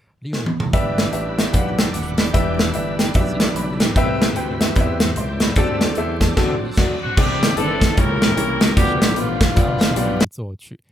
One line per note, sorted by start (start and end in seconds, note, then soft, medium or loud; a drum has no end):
0.33 snare medium
0.46 high tom medium
0.60 mid tom medium
0.73 1.08 G1 medium
0.73 1.35 G2 medium
0.73 2.32 G3 medium
0.73 1.05 D4 loud
0.73 2.32 D4 medium
0.73 2.32 E4 medium
0.73 1.05 G4 loud
0.73 1.05 B4 medium
0.73 1.78 B4 medium
0.73 1.05 E5 loud
0.73 kick loud
0.73 closed hi-hat medium
0.98 snare loud
0.98 closed hi-hat medium
1.13 1.48 A1 medium
1.13 1.31 D4 medium
1.13 1.32 G4 medium
1.13 1.32 B4 medium
1.13 1.32 E5 medium
1.13 closed hi-hat medium
1.38 1.50 D4 medium
1.38 1.50 G4 medium
1.38 1.50 B4 medium
1.38 1.50 E5 medium
1.38 snare medium
1.38 closed hi-hat medium
1.53 1.89 B1 medium
1.53 1.85 D4 medium
1.53 1.85 G4 medium
1.53 1.86 B4 medium
1.53 1.60 F5 medium
1.53 kick medium
1.53 closed hi-hat medium
1.58 1.81 F#5 medium
1.78 1.95 A4 soft
1.78 1.94 D5 medium
1.78 1.94 G5 medium
1.78 1.94 E6 medium
1.78 snare loud
1.78 closed hi-hat medium
1.93 2.29 D#1 medium
1.93 2.20 B4 medium
1.93 2.18 F#5 medium
1.93 2.19 F#5 medium
1.93 2.18 D6 medium
1.93 closed hi-hat medium
2.18 2.58 D5 soft
2.18 2.58 G5 medium
2.18 2.58 B5 medium
2.18 snare loud
2.18 closed hi-hat medium
2.33 2.69 E1 loud
2.33 2.95 E3 medium
2.33 3.93 G3 medium
2.33 2.66 D4 loud
2.33 3.93 D4 medium
2.33 3.93 E4 medium
2.33 2.66 G4 medium
2.33 2.66 B4 medium
2.33 3.93 B4 medium
2.33 2.66 E5 loud
2.33 kick medium
2.33 closed hi-hat medium
2.59 snare loud
2.59 closed hi-hat medium
2.74 3.09 G1 medium
2.74 2.93 D4 medium
2.74 2.93 G4 medium
2.74 2.93 B4 medium
2.74 2.93 E5 medium
2.74 closed hi-hat medium
2.99 3.11 D4 medium
2.99 3.11 G4 medium
2.99 3.11 B4 medium
2.99 3.11 G5 medium
2.99 snare medium
2.99 closed hi-hat medium
3.14 3.49 B1 medium
3.14 3.47 D4 medium
3.14 3.21 F#4 medium
3.14 3.47 B4 medium
3.14 3.47 E5 medium
3.14 kick medium
3.14 closed hi-hat medium
3.20 3.50 G4 medium
3.40 snare loud
3.40 closed hi-hat medium
3.55 3.90 B1 medium
3.55 3.80 D5 medium
3.55 3.79 B5 medium
3.55 closed hi-hat medium
3.80 3.96 B4 medium
3.80 4.19 G5 medium
3.80 snare loud
3.80 closed hi-hat medium
3.95 4.30 C2 loud
3.95 4.57 C3 medium
3.95 5.53 G3 medium
3.95 5.53 C4 medium
3.95 4.28 C4 loud
3.95 5.53 E4 medium
3.95 4.28 G4 medium
3.95 4.99 B4 medium
3.95 4.28 B4 loud
3.95 4.28 E5 loud
3.95 kick medium
3.95 closed hi-hat medium
4.22 snare loud
4.22 closed hi-hat medium
4.35 4.70 D2 medium
4.35 4.54 C4 medium
4.35 4.54 G4 medium
4.35 4.54 B4 medium
4.35 4.54 G5 medium
4.35 closed hi-hat medium
4.61 4.72 C4 medium
4.61 4.72 G4 medium
4.61 4.72 B4 medium
4.61 4.72 E5 medium
4.61 snare medium
4.61 closed hi-hat medium
4.75 5.11 E2 medium
4.75 5.08 C4 medium
4.75 5.08 G4 medium
4.75 5.08 B4 medium
4.75 4.82 D5 medium
4.75 kick medium
4.75 closed hi-hat medium
4.81 5.10 E5 medium
5.00 5.16 C5 soft
5.00 5.15 F#5 medium
5.00 snare loud
5.00 closed hi-hat medium
5.16 5.50 C#2 medium
5.16 5.42 D5 medium
5.16 5.41 E5 medium
5.16 5.41 G5 medium
5.16 5.40 C6 medium
5.16 closed hi-hat medium
5.40 5.81 B4 soft
5.40 5.55 D5 soft
5.40 5.80 E5 medium
5.40 5.80 B5 medium
5.40 snare loud
5.40 closed hi-hat medium
5.56 5.91 D2 medium
5.56 6.18 D3 medium
5.56 6.36 G3 medium
5.56 5.88 C4 loud
5.56 6.36 C4 medium
5.56 6.37 D4 medium
5.56 5.63 F#4 medium
5.56 5.89 A4 medium
5.56 5.97 A4 medium
5.56 5.88 D5 loud
5.56 kick medium
5.56 closed hi-hat medium
5.62 5.91 G4 medium
5.81 snare loud
5.81 closed hi-hat medium
5.95 6.31 E2 medium
5.95 6.15 C4 medium
5.95 6.15 G4 medium
5.95 6.21 G4 soft
5.95 6.15 A4 medium
5.95 6.20 C5 medium
5.95 6.15 E5 medium
5.95 closed hi-hat medium
6.21 6.32 C4 medium
6.21 6.33 G4 medium
6.21 6.33 A4 medium
6.21 6.38 A4 soft
6.21 6.33 D5 medium
6.21 6.61 D5 medium
6.21 kick medium
6.21 snare medium
6.21 closed hi-hat medium
6.37 6.54 D2 medium
6.37 6.54 D3 medium
6.37 7.16 F#3 medium
6.37 6.53 C4 medium
6.37 7.16 C4 medium
6.37 7.16 D4 medium
6.37 6.54 F#4 medium
6.37 6.54 A4 medium
6.37 6.77 A4 medium
6.37 kick medium
6.37 snare medium
6.37 crash medium
6.42 6.56 D5 medium
6.77 6.94 D2 medium
6.77 6.94 F#4 medium
6.77 7.02 A4 soft
6.77 6.94 D5 medium
6.77 7.01 D5 medium
6.77 7.16 B5 medium
6.77 kick loud
6.77 snare medium
6.77 crash medium
7.03 7.16 F#4 medium
7.03 7.41 C5 soft
7.03 7.41 F#5 medium
7.17 7.38 C2 loud
7.17 7.78 C3 medium
7.17 7.97 E3 medium
7.17 7.49 C4 medium
7.17 7.96 C4 medium
7.17 7.57 D4 medium
7.17 7.97 D4 medium
7.17 7.49 E4 medium
7.17 7.56 E4 medium
7.17 7.58 G4 medium
7.17 7.49 A4 medium
7.17 7.97 A4 medium
7.17 7.49 D5 medium
7.17 kick loud
7.17 crash medium
7.42 7.55 A1 medium
7.42 snare loud
7.42 closed hi-hat medium
7.57 7.91 G1 medium
7.57 7.89 C4 medium
7.57 7.95 D4 medium
7.57 7.89 E4 medium
7.57 7.95 E4 medium
7.57 7.97 A4 medium
7.57 7.89 A4 medium
7.57 7.89 B4 medium
7.57 closed hi-hat medium
7.81 kick medium
7.81 snare medium
7.81 closed hi-hat medium
7.97 8.31 C#2 loud
7.97 8.58 C#3 medium
7.97 8.76 E3 medium
7.97 8.29 A#3 medium
7.97 8.76 A#3 medium
7.97 8.76 C#4 medium
7.97 8.29 E4 medium
7.97 8.74 E4 medium
7.97 8.29 G4 medium
7.97 8.76 G4 medium
7.97 8.74 G4 medium
7.97 8.77 A#4 medium
7.97 8.29 C#5 medium
7.97 kick medium
7.97 closed hi-hat medium
8.22 snare loud
8.22 closed hi-hat medium
8.37 8.58 C2 medium
8.37 8.68 A#3 medium
8.37 8.69 E4 medium
8.37 8.69 G4 medium
8.37 8.68 C#5 medium
8.37 closed hi-hat medium
8.61 8.75 C#2 medium
8.61 snare loud
8.61 closed hi-hat medium
8.76 8.98 D2 loud
8.76 9.38 D3 medium
8.76 9.56 F3 medium
8.76 8.83 A3 medium
8.76 9.56 B3 medium
8.76 9.18 B3 medium
8.76 9.55 D4 medium
8.76 9.08 F4 medium
8.76 9.08 G4 medium
8.76 9.14 G4 medium
8.76 9.56 G4 medium
8.76 9.08 D5 medium
8.76 kick loud
8.76 closed hi-hat medium
8.81 9.11 B3 medium
9.01 9.17 B1 medium
9.01 snare loud
9.01 closed hi-hat medium
9.16 9.51 A1 medium
9.16 9.48 B3 medium
9.16 10.19 B3 medium
9.16 9.48 F4 medium
9.16 10.22 F4 medium
9.16 9.48 G4 medium
9.16 9.48 B4 medium
9.16 closed hi-hat medium
9.41 kick medium
9.41 snare loud
9.41 closed hi-hat medium
9.55 9.91 G1 loud
9.55 10.17 G2 medium
9.55 10.25 F3 medium
9.55 9.88 B3 medium
9.55 10.25 B3 medium
9.55 10.25 D4 medium
9.55 9.87 F4 medium
9.55 9.88 G4 medium
9.55 10.25 G4 medium
9.55 9.88 D5 medium
9.55 kick loud
9.55 closed hi-hat medium
9.81 snare loud
9.81 closed hi-hat medium
9.96 10.18 B1 medium
9.96 10.25 B3 medium
9.96 10.25 F4 medium
9.96 10.25 G4 medium
9.96 10.25 D5 medium
9.96 closed hi-hat medium
10.20 10.25 B1 medium
10.20 10.25 E4 medium
10.20 snare loud
10.20 closed hi-hat medium